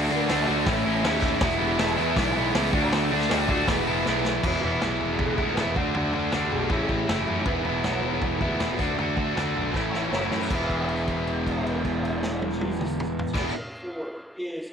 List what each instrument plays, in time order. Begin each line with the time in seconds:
Already playing: overdriven electric guitar D3 A3
0.10 picked electric bass D2, overdriven electric guitar A3 D4 F#4
0.29 picked electric bass D2, overdriven electric guitar D3 A3 D4 F#4, snare, open hi-hat
0.47 picked electric bass D2, overdriven electric guitar A3 D4 F#4
0.66 picked electric bass A1, overdriven electric guitar A2 E3 A3 C#4 E4, kick, snare, open hi-hat
0.84 picked electric bass A1, overdriven electric guitar A3 C#4 E4
1.04 picked electric bass D#2, overdriven electric guitar E3 A3 C#4 E4, snare, open hi-hat
1.23 kick
1.41 picked electric bass E1, overdriven electric guitar E3 G#3 B3 E4, kick, snare, open hi-hat
1.59 picked electric bass E1, overdriven electric guitar G#3 B3 E4
1.78 picked electric bass E1, overdriven electric guitar E3 G#3 B3 E4, snare, open hi-hat
1.97 picked electric bass E2, overdriven electric guitar G#3 B3 E4
2.16 picked electric bass B1, overdriven electric guitar E3 G#3 B3 E4, kick, snare, open hi-hat
2.36 picked electric bass B1, overdriven electric guitar G#3 B3 E4
2.54 picked electric bass C#2, overdriven electric guitar E3 G#3 B3 E4, snare, open hi-hat
2.73 picked electric bass D2, overdriven electric guitar D3 A3 D4 F#4, kick
2.92 picked electric bass D2, overdriven electric guitar D3 A3 D4 F#4, snare, open hi-hat
3.10 picked electric bass D2, overdriven electric guitar A3 D4 F#4
3.29 picked electric bass D2, overdriven electric guitar D3 A3 D4 F#4, snare, open hi-hat
3.49 picked electric bass D2, overdriven electric guitar A3 D4 F#4, kick
3.67 picked electric bass E1, overdriven electric guitar E3 G#3 B3 E4, kick, snare, open hi-hat
3.87 picked electric bass E1, overdriven electric guitar G#3 B3 E4
4.06 picked electric bass B1, overdriven electric guitar E3 G#3 B3 E4, snare
4.25 snare
4.43 picked electric bass E1, overdriven electric guitar E3 G#3 B3 E4, kick, floor tom, crash
4.63 picked electric bass E1, overdriven electric guitar G#3 B3 E4, floor tom
4.81 picked electric bass B1, overdriven electric guitar E3 G#3 B3 E4, snare, floor tom
5.00 picked electric bass E1, floor tom
5.19 picked electric bass E1, kick, floor tom
5.37 picked electric bass D2, overdriven electric guitar G#3 B3 E4, kick, floor tom
5.57 picked electric bass E1, overdriven electric guitar E3 G#3 B3 E4, snare, floor tom
5.76 picked electric bass D2, overdriven electric guitar D3 A3 D4 F#4, kick, floor tom
5.94 picked electric bass D2, overdriven electric guitar D3 A3 D4 F#4, floor tom
6.13 picked electric bass D2, overdriven electric guitar A3 D4 F#4, floor tom
6.32 picked electric bass D2, overdriven electric guitar D3 A3 D4 F#4, snare, floor tom
6.52 picked electric bass B1, floor tom
6.69 picked electric bass A1, overdriven electric guitar A2 E3 A3 C#4, kick, floor tom
6.73 overdriven electric guitar E4
6.89 picked electric bass A1, overdriven electric guitar A3 C#4 E4, kick, floor tom
7.08 picked electric bass F#1, overdriven electric guitar A2 E3 A3 C#4 E4, snare, floor tom
7.26 picked electric bass F#2, overdriven electric guitar A3 C#4 E4, floor tom
7.45 picked electric bass E1, overdriven electric guitar E3 G#3 B3 E4, kick, floor tom
7.65 picked electric bass E1, overdriven electric guitar G#3 B3 E4, floor tom
7.84 picked electric bass B1, overdriven electric guitar E3 G#3 B3 E4, snare, floor tom
8.03 picked electric bass E1, floor tom
8.22 picked electric bass E1, kick, floor tom
8.41 picked electric bass D2, overdriven electric guitar G#3 B3 E4, kick, floor tom
8.60 picked electric bass E1, overdriven electric guitar E3 G#3 B3 E4, snare, floor tom
8.79 picked electric bass D2, overdriven electric guitar A3 D4 F#4, kick, floor tom
8.83 overdriven electric guitar D3
8.98 picked electric bass D2, overdriven electric guitar D3 A3 D4 F#4, floor tom
9.17 picked electric bass D2, overdriven electric guitar A3 D4 F#4, kick, floor tom
9.36 picked electric bass D2, overdriven electric guitar D3 A3 D4 F#4, snare, floor tom
9.56 picked electric bass B1, floor tom
9.74 picked electric bass A1, overdriven electric guitar A2 E3 A3 C#4 E4, kick, snare
9.94 picked electric bass A1, overdriven electric guitar A3 C#4 E4, snare
10.11 picked electric bass F#1, overdriven electric guitar A2 E3 A3 C#4 E4, snare
10.31 picked electric bass F#2, overdriven electric guitar A3 C#4 E4, snare
10.50 picked electric bass E1, overdriven electric guitar E3 G#3 B3, kick, crash
10.55 overdriven electric guitar E4
10.70 kick, crash
10.89 crash
11.08 kick, crash
11.27 crash
11.47 kick, crash
11.67 crash
11.85 kick, crash
12.05 crash
12.23 snare
12.42 high tom
12.61 high tom
12.81 mid tom
13.00 mid tom
13.19 floor tom
13.33 picked electric bass E1, overdriven electric guitar E3 G#3 B3, kick, snare, crash
13.37 overdriven electric guitar E4